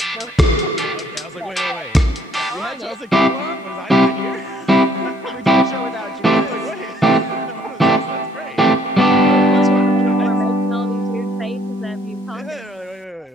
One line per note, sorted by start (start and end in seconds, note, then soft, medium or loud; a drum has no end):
0.00 0.13 G3 medium
0.00 0.13 B3 medium
0.00 0.14 D4 medium
0.00 0.14 G4 medium
0.00 closed hi-hat medium
0.20 closed hi-hat medium
0.39 kick loud
0.39 cross-stick loud
0.39 closed hi-hat medium
0.59 closed hi-hat soft
0.78 0.91 G3 medium
0.78 0.91 B3 medium
0.78 0.91 D4 medium
0.78 0.92 G4 medium
0.78 closed hi-hat medium
0.99 closed hi-hat soft
1.17 closed hi-hat medium
1.56 1.69 G3 medium
1.56 1.69 B3 medium
1.56 1.70 D4 medium
1.56 1.70 G4 medium
1.56 closed hi-hat medium
1.95 kick loud
1.95 cross-stick medium
1.95 closed hi-hat loud
2.16 closed hi-hat soft
2.34 2.47 G3 medium
2.34 2.48 B3 medium
2.34 2.48 D4 loud
2.34 2.48 G4 medium
2.34 open hi-hat medium
3.12 3.25 G3 medium
3.12 3.26 C4 medium
3.12 3.26 E4 loud
3.12 3.26 G4 loud
3.90 4.04 G3 medium
3.90 4.04 C4 medium
3.90 4.04 E4 medium
3.90 4.04 G4 loud
4.68 4.82 G3 medium
4.68 4.82 C4 medium
4.68 4.82 E4 medium
4.68 4.82 G4 medium
5.46 5.60 G3 medium
5.46 5.60 C4 medium
5.46 5.60 E4 loud
5.46 5.60 G4 loud
6.24 6.38 E3 medium
6.24 6.38 A3 medium
6.24 6.38 C4 medium
6.24 6.38 G4 medium
7.02 7.16 E3 medium
7.02 7.16 A3 medium
7.02 7.16 C4 medium
7.02 7.16 G4 medium
7.80 7.94 E3 medium
7.80 7.94 A3 medium
7.80 7.94 C4 medium
7.80 7.94 G4 medium
8.58 8.72 E3 medium
8.58 8.72 A3 medium
8.58 8.72 C4 medium
8.58 8.72 G4 medium
8.96 12.46 G3 medium
8.96 12.48 B3 medium
8.96 12.50 D4 medium
9.01 12.51 G4 medium